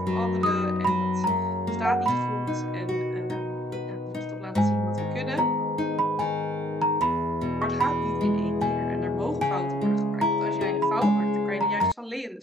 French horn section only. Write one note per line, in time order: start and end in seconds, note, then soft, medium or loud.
0.00 1.25 F#2 medium
0.00 1.22 D#3 medium
0.00 1.25 B3 medium
0.00 4.38 F#4 medium
1.27 2.06 C#3 medium
1.27 2.06 A#3 medium
2.05 4.38 D#3 medium
2.05 4.38 B3 medium
4.55 6.98 D#3 medium
4.55 6.98 B3 medium
4.55 6.97 G#4 medium
7.00 9.38 E3 medium
7.00 9.39 B3 medium
7.00 11.76 G#4 medium
9.40 11.77 E3 medium
9.40 11.92 C#4 medium
11.80 11.92 F#3 medium
11.80 11.92 A#4 medium